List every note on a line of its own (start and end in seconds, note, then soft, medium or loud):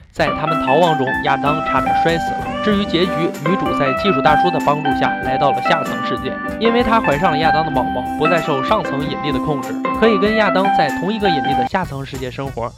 0.26 0.94 C2 medium
0.26 0.46 C3 medium
0.26 0.46 G3 medium
0.26 0.47 C4 medium
0.26 0.46 E4 medium
0.26 0.44 G4 medium
0.26 0.32 D5 medium
0.45 0.66 C4 soft
0.45 0.66 E4 soft
0.45 0.66 G4 soft
0.45 0.67 E5 medium
0.66 0.86 C3 medium
0.66 0.86 G3 medium
0.66 0.86 C4 medium
0.66 0.87 E4 medium
0.66 0.85 G4 medium
0.66 0.87 A5 medium
0.86 1.06 C4 soft
0.86 1.07 E4 soft
0.86 1.06 G4 soft
0.86 1.07 G5 medium
1.06 1.74 G2 medium
1.06 1.26 G3 soft
1.06 1.26 C4 medium
1.06 1.27 E4 medium
1.06 1.25 G4 soft
1.06 1.25 A5 medium
1.26 1.46 C4 soft
1.26 1.46 E4 soft
1.26 1.46 G4 soft
1.26 1.32 G5 medium
1.46 1.66 C3 medium
1.46 1.66 G3 medium
1.46 1.66 C4 medium
1.46 1.66 E4 medium
1.46 1.64 G4 medium
1.46 1.65 E5 medium
1.65 1.86 C4 soft
1.65 1.86 E4 soft
1.65 1.85 G4 soft
1.65 1.86 E5 medium
1.85 2.53 G1 medium
1.85 2.05 G2 medium
1.85 2.06 D3 medium
1.85 2.06 G3 medium
1.85 2.06 B3 medium
1.85 2.05 D4 medium
1.85 2.04 G4 medium
1.85 2.05 G5 medium
2.05 2.25 G3 soft
2.05 2.26 B3 soft
2.05 2.26 D4 soft
2.05 2.25 G4 medium
2.05 2.47 G5 medium
2.25 2.45 G2 medium
2.25 2.46 D3 medium
2.25 2.46 G3 medium
2.25 2.46 B3 medium
2.25 2.45 D4 medium
2.25 2.44 G4 medium
2.45 2.63 G3 soft
2.45 2.64 B3 soft
2.45 2.65 D4 soft
2.45 2.65 G4 medium
2.45 3.21 D5 medium
2.64 3.33 D2 medium
2.64 2.85 G3 soft
2.64 2.85 B3 soft
2.64 2.84 D4 medium
2.64 2.83 G4 medium
2.84 3.04 G3 soft
2.84 3.05 B3 soft
2.84 3.05 D4 soft
2.84 3.05 G4 soft
3.04 3.25 G2 medium
3.04 3.25 D3 medium
3.04 3.25 G3 medium
3.04 3.25 B3 medium
3.04 3.24 D4 medium
3.04 3.23 G4 medium
3.24 3.44 G3 soft
3.24 3.46 B3 soft
3.24 3.45 D4 medium
3.24 3.45 G4 medium
3.45 4.13 C2 medium
3.45 3.65 C3 medium
3.45 3.65 G3 medium
3.45 3.66 C4 medium
3.45 3.65 E4 medium
3.45 3.64 G4 medium
3.45 3.66 C5 medium
3.65 3.84 C4 soft
3.65 3.85 E4 soft
3.65 3.85 G4 soft
3.65 3.85 D5 medium
3.84 4.05 G3 medium
3.84 4.05 C4 medium
3.84 4.04 E4 medium
3.84 4.03 G4 medium
3.84 4.04 E5 medium
4.04 4.24 C4 soft
4.04 4.24 E4 soft
4.04 4.24 G4 soft
4.04 4.26 E5 medium
4.24 4.93 G1 medium
4.24 4.44 C3 medium
4.24 4.45 G3 medium
4.24 4.45 C4 medium
4.24 4.44 E4 medium
4.24 4.43 G4 medium
4.24 4.45 G5 medium
4.44 4.64 C4 soft
4.44 4.65 E4 soft
4.44 4.64 G4 soft
4.44 4.82 A5 loud
4.64 4.84 G3 medium
4.64 4.85 C4 medium
4.64 4.85 E4 medium
4.64 4.83 G4 medium
4.84 5.05 C4 soft
4.84 5.05 E4 soft
4.84 5.04 G4 soft
4.84 5.05 G5 medium
5.04 5.73 G1 medium
5.04 5.24 G2 medium
5.04 5.25 D3 medium
5.04 5.25 G3 medium
5.04 5.25 B3 medium
5.04 5.24 D4 medium
5.04 5.22 G4 medium
5.04 5.24 G5 medium
5.24 5.42 G3 soft
5.24 5.44 B3 soft
5.24 5.45 D4 medium
5.24 5.44 G4 soft
5.24 5.66 G5 loud
5.44 5.64 G3 medium
5.44 5.65 B3 medium
5.44 5.64 D4 medium
5.44 5.63 G4 medium
5.64 5.84 G3 soft
5.64 5.84 B3 soft
5.64 5.85 D4 medium
5.64 5.84 G4 soft
5.64 5.86 E5 medium
5.84 6.53 D2 medium
5.84 6.04 G2 medium
5.84 6.05 D3 medium
5.84 6.05 G3 medium
5.84 6.05 B3 medium
5.84 6.04 D4 medium
5.84 6.02 G4 medium
5.84 6.45 D5 medium
6.04 6.23 G3 soft
6.04 6.24 B3 soft
6.04 6.25 D4 soft
6.04 6.24 G4 soft
6.24 6.44 G3 medium
6.24 6.45 B3 medium
6.24 6.44 D4 medium
6.24 6.43 G4 medium
6.44 6.63 G3 soft
6.44 6.65 B3 soft
6.44 6.65 D4 medium
6.44 6.64 G4 medium
6.64 7.33 C2 medium
6.64 6.84 C3 medium
6.64 6.85 G3 medium
6.64 6.85 C4 medium
6.64 6.84 E4 medium
6.64 6.82 G4 medium
6.64 6.84 C5 medium
6.84 7.04 C4 soft
6.84 7.05 E4 soft
6.84 7.04 G4 medium
6.84 7.05 C5 medium
7.04 7.24 G3 medium
7.04 7.25 C4 medium
7.04 7.25 E4 medium
7.04 7.23 G4 medium
7.04 7.23 A5 medium
7.24 7.43 C4 soft
7.24 7.44 E4 soft
7.24 7.45 G4 soft
7.24 7.44 G5 medium
7.44 8.13 G1 medium
7.44 7.64 C3 medium
7.44 7.64 G3 medium
7.44 7.65 C4 medium
7.44 7.64 E4 medium
7.44 7.63 G4 medium
7.44 7.63 G5 medium
7.64 7.84 C4 soft
7.64 7.85 E4 soft
7.64 7.84 G4 soft
7.64 8.26 G5 medium
7.84 8.04 G3 medium
7.84 8.05 C4 medium
7.84 8.05 E4 medium
7.84 8.03 G4 medium
8.04 8.24 C4 soft
8.04 8.25 E4 soft
8.04 8.24 G4 soft
8.24 8.93 C2 medium
8.24 8.44 C3 medium
8.24 8.45 G3 medium
8.24 8.45 C4 medium
8.24 8.44 E4 medium
8.24 8.43 G4 medium
8.24 8.43 E5 medium
8.44 8.65 C4 soft
8.44 8.65 E4 soft
8.44 8.64 G4 medium
8.44 8.86 D5 medium
8.65 8.85 G3 medium
8.65 8.85 C4 medium
8.65 8.85 E4 medium
8.65 8.83 G4 medium
8.85 9.05 C4 soft
8.85 9.05 E4 soft
8.85 9.05 G4 soft
8.85 9.04 C5 medium
9.05 9.73 G1 medium
9.05 9.25 C3 medium
9.05 9.25 G3 medium
9.05 9.25 C4 medium
9.05 9.24 E4 medium
9.05 9.22 G4 medium
9.05 9.61 C5 medium
9.23 9.44 C4 soft
9.23 9.45 E4 soft
9.23 9.44 G4 soft
9.44 9.64 G3 medium
9.44 9.65 C4 medium
9.44 9.65 E4 medium
9.44 9.63 G4 medium
9.64 9.84 C4 soft
9.64 9.85 E4 soft
9.64 9.84 G4 medium
9.84 10.53 C2 medium
9.84 10.04 C3 medium
9.84 10.05 G3 medium
9.84 10.05 C4 medium
9.84 10.04 E4 medium
9.84 10.02 G4 medium
9.84 10.05 C5 medium
10.03 10.23 C4 soft
10.03 10.24 E4 soft
10.03 10.24 G4 medium
10.03 10.24 D5 medium
10.23 10.44 G3 medium
10.23 10.44 C4 medium
10.23 10.44 E4 medium
10.23 10.41 G4 medium
10.23 10.44 E5 medium
10.43 10.64 C4 soft
10.43 10.65 E4 soft
10.43 10.64 G4 soft
10.43 10.51 E5 medium
10.64 11.33 G1 medium
10.64 10.84 C3 medium
10.64 10.84 G3 medium
10.64 10.85 C4 medium
10.64 10.84 E4 medium
10.64 10.82 G4 medium
10.64 10.85 G5 medium
10.83 11.03 C4 soft
10.83 11.04 E4 soft
10.83 11.04 G4 soft
10.83 11.25 A5 medium
11.03 11.24 G3 medium
11.03 11.25 C4 medium
11.03 11.24 E4 medium
11.03 11.22 G4 medium
11.23 11.44 C4 soft
11.23 11.45 E4 soft
11.23 11.44 G4 soft
11.23 11.43 G5 medium
11.43 11.67 G1 medium
11.43 11.64 G2 medium
11.43 11.64 D3 medium
11.43 11.64 G3 medium
11.43 11.64 B3 medium
11.43 11.63 D4 medium
11.43 11.62 G4 medium
11.43 11.64 G5 medium
11.63 11.67 G4 soft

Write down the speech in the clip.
在他们逃亡中，亚当差点摔死了。至于结局，女主在技术大叔的帮助下来到了下层世界，因为她怀上了亚当的宝宝，不再受上层引力的控制，可以跟亚当在同一个引力的下层世界生活。